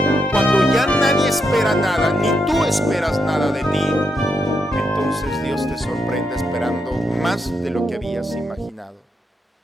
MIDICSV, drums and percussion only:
0, 0, Header, 1, 2, 480
1, 0, Start_track
1, 0, Key_signature, -3, "major"
1, 0, Tempo, 549451
1, 291, Time_signature, 2, 2, 24, 8
1, 7593, End_track
2, 0, Start_track
2, 0, Title_t, "Drums"
2, 40, Note_on_c, 9, 38, 55
2, 128, Note_off_c, 9, 38, 0
2, 282, Note_on_c, 9, 35, 95
2, 282, Note_on_c, 9, 38, 81
2, 370, Note_off_c, 9, 35, 0
2, 370, Note_off_c, 9, 38, 0
2, 523, Note_on_c, 9, 38, 57
2, 610, Note_off_c, 9, 38, 0
2, 645, Note_on_c, 9, 38, 54
2, 733, Note_off_c, 9, 38, 0
2, 768, Note_on_c, 9, 35, 78
2, 768, Note_on_c, 9, 38, 74
2, 856, Note_off_c, 9, 35, 0
2, 856, Note_off_c, 9, 38, 0
2, 1125, Note_on_c, 9, 38, 57
2, 1212, Note_off_c, 9, 38, 0
2, 1247, Note_on_c, 9, 35, 89
2, 1247, Note_on_c, 9, 38, 78
2, 1334, Note_off_c, 9, 35, 0
2, 1334, Note_off_c, 9, 38, 0
2, 1367, Note_on_c, 9, 38, 56
2, 1454, Note_off_c, 9, 38, 0
2, 1484, Note_on_c, 9, 38, 57
2, 1572, Note_off_c, 9, 38, 0
2, 1724, Note_on_c, 9, 35, 86
2, 1724, Note_on_c, 9, 38, 84
2, 1812, Note_off_c, 9, 35, 0
2, 1812, Note_off_c, 9, 38, 0
2, 1962, Note_on_c, 9, 38, 51
2, 2049, Note_off_c, 9, 38, 0
2, 2206, Note_on_c, 9, 35, 85
2, 2206, Note_on_c, 9, 38, 85
2, 2293, Note_off_c, 9, 35, 0
2, 2293, Note_off_c, 9, 38, 0
2, 2446, Note_on_c, 9, 38, 56
2, 2533, Note_off_c, 9, 38, 0
2, 2570, Note_on_c, 9, 38, 51
2, 2657, Note_off_c, 9, 38, 0
2, 2687, Note_on_c, 9, 35, 83
2, 2687, Note_on_c, 9, 38, 79
2, 2774, Note_off_c, 9, 35, 0
2, 2774, Note_off_c, 9, 38, 0
2, 3047, Note_on_c, 9, 38, 55
2, 3134, Note_off_c, 9, 38, 0
2, 3162, Note_on_c, 9, 35, 85
2, 3162, Note_on_c, 9, 38, 75
2, 3162, Note_on_c, 9, 49, 33
2, 3250, Note_off_c, 9, 35, 0
2, 3250, Note_off_c, 9, 38, 0
2, 3250, Note_off_c, 9, 49, 0
2, 3282, Note_on_c, 9, 38, 53
2, 3369, Note_off_c, 9, 38, 0
2, 3399, Note_on_c, 9, 38, 48
2, 3487, Note_off_c, 9, 38, 0
2, 3638, Note_on_c, 9, 35, 84
2, 3638, Note_on_c, 9, 38, 80
2, 3725, Note_off_c, 9, 35, 0
2, 3725, Note_off_c, 9, 38, 0
2, 3879, Note_on_c, 9, 38, 55
2, 3966, Note_off_c, 9, 38, 0
2, 4119, Note_on_c, 9, 35, 82
2, 4119, Note_on_c, 9, 38, 80
2, 4206, Note_off_c, 9, 35, 0
2, 4206, Note_off_c, 9, 38, 0
2, 4358, Note_on_c, 9, 38, 51
2, 4446, Note_off_c, 9, 38, 0
2, 4475, Note_on_c, 9, 38, 48
2, 4563, Note_off_c, 9, 38, 0
2, 4592, Note_on_c, 9, 35, 78
2, 4592, Note_on_c, 9, 38, 77
2, 4679, Note_off_c, 9, 35, 0
2, 4679, Note_off_c, 9, 38, 0
2, 4954, Note_on_c, 9, 38, 51
2, 5042, Note_off_c, 9, 38, 0
2, 5072, Note_on_c, 9, 35, 79
2, 5072, Note_on_c, 9, 38, 71
2, 5159, Note_off_c, 9, 35, 0
2, 5159, Note_off_c, 9, 38, 0
2, 5193, Note_on_c, 9, 38, 51
2, 5281, Note_off_c, 9, 38, 0
2, 5314, Note_on_c, 9, 38, 49
2, 5401, Note_off_c, 9, 38, 0
2, 5554, Note_on_c, 9, 35, 76
2, 5554, Note_on_c, 9, 38, 70
2, 5641, Note_off_c, 9, 35, 0
2, 5641, Note_off_c, 9, 38, 0
2, 5795, Note_on_c, 9, 38, 51
2, 5883, Note_off_c, 9, 38, 0
2, 6034, Note_on_c, 9, 35, 80
2, 6034, Note_on_c, 9, 38, 61
2, 6122, Note_off_c, 9, 35, 0
2, 6122, Note_off_c, 9, 38, 0
2, 6514, Note_on_c, 9, 35, 72
2, 6514, Note_on_c, 9, 38, 75
2, 6601, Note_off_c, 9, 35, 0
2, 6601, Note_off_c, 9, 38, 0
2, 6999, Note_on_c, 9, 35, 57
2, 7087, Note_off_c, 9, 35, 0
2, 7244, Note_on_c, 9, 38, 29
2, 7331, Note_off_c, 9, 38, 0
2, 7487, Note_on_c, 9, 35, 57
2, 7574, Note_off_c, 9, 35, 0
2, 7593, End_track
0, 0, End_of_file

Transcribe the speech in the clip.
cuando ya nadie espera nada, ni tú esperas nada de ti, entonces Dios te sorprende esperando más de lo que habías imaginado.